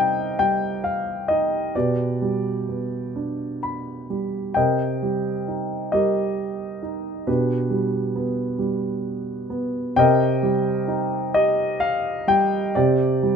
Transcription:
Already playing: C3 G3 D#4 G4 A#4 D#5 F5 G5
0.39 G3 G5
0.84 F5
1.28 D#4 D#5
1.75 B2 G4 B4 D5
2.22 G3
2.69 B3
3.16 D4
3.63 B5
4.10 G3
4.54 C3 A#4 D#5 G5
5.03 G3
5.48 D#4
5.92 G3 G4 A#4 D#5
6.83 D#4
7.27 B2 D4 G4 B4
7.71 G3
8.16 B3
8.59 G3
9.50 B3
9.96 C3 A#4 D#5 G5
10.43 G3
10.88 D#4
11.34 G4 D#5
11.80 F5
12.28 G3 G5
12.75 C3 G4 D5
13.23 G3

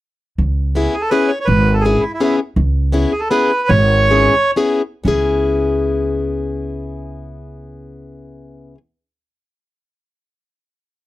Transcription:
0.38 C#2
0.75 B3 C#4 E4 G#4
0.94 G#4
1.01 A4
1.10 B3 C#4 E4 G#4 B4
1.28 C#5
1.40 C#5
1.45 G#1 B4
1.74 A4
1.81 G#4
1.85 B3 C#4 E4 G#4
2.00 E4
2.14 E4
2.20 B3 C#4 E4 G#4
2.56 C#2
2.92 B3 C#4 E4 G#4
3.12 G#4
3.20 A4
3.30 B3 C#4 E4 G#4 B4
3.69 G#1 C#5
4.10 B3 C#4 E4 G#4
4.56 B3 C#4 E4 G#4
5.04 C#2 B3 C#4 E4
5.08 G#4

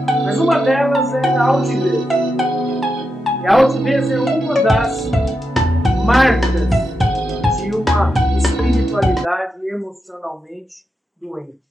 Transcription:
Already playing: C#3 B3
0.08 C#4 A4 B4 F#5
0.51 C#4 A4 B4 E5
0.95 A5
1.23 E3 B3 E4 F#4 B4 F#5
2.10 E4 F#4 B4 E5
2.39 C3 G#3 D#4 G#4 C5 F#5
2.82 D#4 G#4 C5 G#5
3.26 G#5
3.54 C#3 B3 C#4 E4 B4
4.27 E5
4.41 C#4 E4 B4
4.56 C#5
4.69 A1 C#3 C#4 A4 B4 F#5, kick, closed hi-hat
4.84 closed hi-hat
4.99 closed hi-hat
5.13 C#2 C#4 A4 B4 E5, kick
5.27 closed hi-hat
5.42 closed hi-hat
5.56 E2 A5, finger snap, kick, snare, closed hi-hat
5.85 B1 E4 F#4 B4 F#5, kick, closed hi-hat
6.14 snare, closed hi-hat
6.28 B1, cross-stick
6.42 finger snap, snare, closed hi-hat
6.57 closed hi-hat
6.72 A1 E4 F#4 B4 E5, kick, closed hi-hat
7.00 G#1 D#4 G#4 C5 F#5, kick, closed hi-hat
7.15 closed hi-hat
7.29 closed hi-hat
7.43 G#1 D#4 G#4 C5 G#5, kick
7.58 closed hi-hat
7.73 closed hi-hat
7.87 D#2 G#5, finger snap, snare, closed hi-hat
8.16 C#2 C#3 B3 C#4 E4 B4 F#5, kick, closed hi-hat
8.45 finger snap, snare, closed hi-hat
8.59 C#2, cross-stick
8.73 closed hi-hat
8.88 closed hi-hat
9.02 B1 C#4 E4 B4 F#5, kick, closed hi-hat
9.17 snare

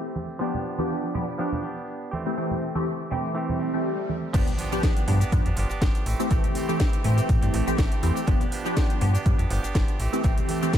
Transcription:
Already playing: A3 C4 G4
0.05 tambourine
0.16 high conga
0.29 tambourine
0.39 F3 B3 D4 G4, tambourine
0.44 G4
0.53 tambourine, low conga
0.78 F3 B3 D4 G4, tambourine, high conga
0.90 tambourine
1.04 tambourine
1.14 F3 B3 D4 G4, low conga
1.28 tambourine
1.38 F3 B3 D4 G4, tambourine
1.52 tambourine, high conga, low conga
1.63 B3 D4 G4
1.77 tambourine
1.87 tambourine
2.02 tambourine
2.11 A3 C4 G4, high conga
2.16 E3
2.26 E3 A3 C4 G4, tambourine
2.37 E3 A3 C4 G4, tambourine
2.51 tambourine, low conga
2.75 E3 A3 C4 G4, tambourine, high conga
2.86 tambourine
3.00 tambourine
3.10 E3 A3 C4 G4, low conga
3.25 tambourine
3.35 E3 A3 C4 G4, tambourine, swell
3.49 tambourine, high conga, low conga
3.59 A3 C4 G4
3.73 E3 A3 C4 G4, tambourine
3.84 tambourine
3.99 tambourine
4.09 high conga
4.23 tambourine
4.33 G1 F3 B3 D4 G4, kick, closed hi-hat, crash, tambourine, impact, shaker
4.47 B3 D4 G4, closed hi-hat, tambourine, low conga, shaker
4.58 F3 B3 D4 G4, open hi-hat, tambourine
4.71 F3 B3 D4 G4, tambourine, shaker
4.83 F3 B3 D4 G4, kick, snare, closed hi-hat, shaker
4.96 closed hi-hat, tambourine, shaker
5.07 G2 F3 B3 D4 G4, open hi-hat, tambourine, low conga
5.20 B3 D4 G4, closed hi-hat, tambourine, shaker
5.32 G2 F3 B3 D4 G4, kick, closed hi-hat, tambourine, high conga, shaker
5.45 F2 B3 D4 G4, closed hi-hat, tambourine, low conga, shaker
5.56 G1 F3 B3 D4 G4, open hi-hat, tambourine
5.69 G1 B3 D4 G4, tambourine, shaker
5.81 G1 F3 B3 D4 G4, kick, snare, closed hi-hat, tambourine, shaker
5.95 closed hi-hat, tambourine, shaker
6.05 A1 E3 A3 C4 G4, open hi-hat, tambourine
6.19 E3 A3 C4 G4, tambourine, shaker
6.30 A1 E3 A3 C4 G4, kick, closed hi-hat, tambourine, shaker
6.43 A3 C4 G4, closed hi-hat, tambourine, low conga, shaker
6.54 E3 A3 C4 G4, open hi-hat, tambourine, high conga
6.68 E3 A3 C4 G4, tambourine, shaker
6.79 E3 A3 C4 G4, kick, snare, closed hi-hat, tambourine, shaker
6.93 closed hi-hat, tambourine, shaker
7.04 A2 E3 A3 C4 G4, open hi-hat, tambourine, low conga
7.17 A3 C4 G4, closed hi-hat, tambourine, shaker
7.29 A2, kick, closed hi-hat, tambourine, shaker
7.42 G2 A3 C4 G4, closed hi-hat, tambourine, high conga, low conga, shaker
7.53 A1 E3 A3 C4 G4, open hi-hat, tambourine
7.66 A1 E3 A3 C4 G4, tambourine, shaker
7.77 A1 E3 A3 C4 G4, kick, snare, closed hi-hat, tambourine, shaker
7.91 closed hi-hat, tambourine, shaker
8.02 E2 E3 A3 C4 G4, open hi-hat, tambourine
8.15 A3 C4 G4, tambourine, shaker
8.27 G1 F3 B3 D4 G4, kick, closed hi-hat, tambourine, shaker
8.40 B3 D4 G4, closed hi-hat, tambourine, low conga, shaker
8.51 F3 B3 D4 G4, open hi-hat, tambourine
8.64 F3 B3 D4 G4, tambourine, shaker
8.76 F3 B3 D4 G4, kick, snare, closed hi-hat, tambourine, shaker
8.90 closed hi-hat, tambourine, shaker
9.01 G2 F3 B3 D4 G4, open hi-hat, tambourine, low conga
9.14 B3 D4 G4, closed hi-hat, tambourine, shaker
9.25 G2 F3 B3 D4 G4, kick, closed hi-hat, tambourine, high conga, shaker
9.38 F2 B3 D4 G4, closed hi-hat, tambourine, low conga, shaker
9.49 G1 F3 B3 D4 G4, open hi-hat, tambourine
9.63 G1 B3 D4 G4, tambourine, shaker
9.74 G1 F3 B3 D4 G4, kick, snare, closed hi-hat, tambourine, shaker
9.88 closed hi-hat, tambourine, shaker
9.99 A1 E3 A3 C4 G4, open hi-hat, tambourine
10.13 E3 A3 C4 G4, tambourine, shaker
10.23 A1 E3 A3 C4 G4, kick, closed hi-hat, tambourine, shaker
10.37 A3 C4 G4, closed hi-hat, tambourine, low conga, shaker
10.48 E3 A3 C4 G4, open hi-hat, tambourine, high conga
10.61 E3 A3 C4 G4, tambourine, shaker
10.73 E3 A3 C4, kick, snare, closed hi-hat, tambourine, shaker

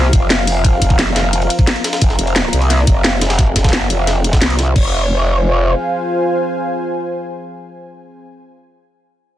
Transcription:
Already playing: C2 F4 C5 F5 A#5
0.13 F1, kick, closed hi-hat, ride
0.30 snare, closed hi-hat, ride
0.47 closed hi-hat, open hi-hat
0.64 kick, closed hi-hat, ride
0.82 kick, closed hi-hat, ride
0.90 kick, ride
0.99 F1, snare, closed hi-hat, ride
1.16 snare, closed hi-hat, ride
1.33 closed hi-hat, ride
1.42 ride
1.50 closed hi-hat, ride
1.59 kick, ride
1.67 snare, closed hi-hat, ride
1.76 ride
1.84 snare, closed hi-hat, ride
1.93 snare, ride
2.02 F1, kick, closed hi-hat, ride
2.10 snare
2.19 F1, closed hi-hat, ride
2.27 ride
2.36 snare, closed hi-hat, ride
2.53 C2, closed hi-hat, ride
2.62 ride
2.70 snare, closed hi-hat, ride
2.87 F1, kick, closed hi-hat, ride
3.04 snare, closed hi-hat, ride
3.21 snare, closed hi-hat, ride
3.30 snare, ride
3.39 kick, snare, closed hi-hat, ride
3.56 kick, snare, closed hi-hat, ride
3.64 kick, snare, ride
3.69 snare, ride
3.73 F#1, snare, closed hi-hat, ride
3.90 F1, closed hi-hat, ride
4.07 snare, closed hi-hat, ride
4.24 closed hi-hat, ride
4.33 kick, snare, ride
4.42 C2, snare, closed hi-hat, ride
4.50 ride
4.59 snare, closed hi-hat, ride
4.76 F1 F4 C5 F5 G#5, kick, crash

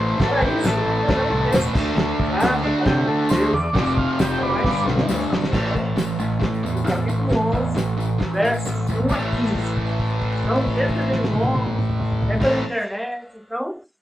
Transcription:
Already playing: A1 A2 E3 A3
0.00 C5
0.18 A1 A2 E3 A4, kick, snare, crash
0.23 A3
0.42 G4, kick
0.64 A1 A4, snare, tambourine, crash
0.85 A1
1.08 D2 A2 E3, kick, snare, crash
1.13 A3
1.30 C2
1.51 E1, snare, tambourine, crash
1.75 D2 D3 A3, kick, crash
1.80 D4
1.95 D2, snare, crash
2.20 D2, kick
2.40 D2, snare, tambourine, crash
2.64 A3 D4
2.68 D3
2.81 F#4
2.86 C3 G4, kick, snare, crash
3.07 D3 A4
3.29 D2 C5, snare, tambourine, crash
3.52 E2 D5
3.73 F1 F2 C3, kick, snare, crash
3.78 F3
3.98 F5, kick
4.19 F1 G5, snare, tambourine, crash
4.41 F#1 B4 D5
4.61 G1 G2 D3, kick
4.66 G3, snare
4.86 B1, snare
4.98 snare
5.09 D2, snare, tambourine
5.31 G1, snare
5.44 snare
5.51 A1 A2 E3 A3, kick, snare, crash, tambourine
5.74 A1 A2 E3, kick, tambourine
5.95 A1 A2 E3, snare, open hi-hat, tambourine
6.11 tambourine
6.19 A1 A2 E3, tambourine
6.40 A2 E3, kick, snare, open hi-hat
6.54 tambourine
6.63 E2 A2 E3, tambourine
6.77 tambourine
6.84 E2 A2 E3, snare, open hi-hat, tambourine
7.08 A1 A2 E3, tambourine
7.29 A1 A2 E3, kick, snare, open hi-hat
7.34 tambourine
7.52 E2 A2 E3, kick, tambourine
7.75 A1 A2 E3, snare, open hi-hat, tambourine
7.89 tambourine
7.97 A2 E3, tambourine
8.18 A1 A2 E3, kick, snare, open hi-hat
8.34 tambourine
8.42 A2 E3, tambourine
8.54 tambourine
8.65 A1 A2 E3, snare, tambourine
8.87 A1 A2 E3, mid tom, tambourine
9.00 floor tom
9.09 A1 A2 E3, kick, crash, tambourine
9.13 A3
9.33 kick, crash
9.44 crash
9.55 kick, crash
9.67 crash
9.77 kick, crash
9.89 crash
9.99 kick, crash
10.10 crash
10.22 kick, crash
10.32 crash
10.44 kick, crash
10.55 crash
10.67 kick, crash
10.78 crash
10.89 kick, crash
11.02 crash
11.12 snare
11.24 snare
11.33 high tom
11.44 high tom
11.55 high tom
11.66 mid tom
11.79 mid tom
11.89 mid tom
12.00 mid tom
12.12 mid tom
12.22 floor tom
12.34 floor tom
12.40 A1 A2 E3, kick, snare, crash
12.45 A3

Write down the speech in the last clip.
Para isso, eu queria ler um texto lá da palavra de Deus que se encontra lá em 2 Samuel, no capítulo 11, versos de 1 a 15. Então, o texto é meio longo, é pela internet, então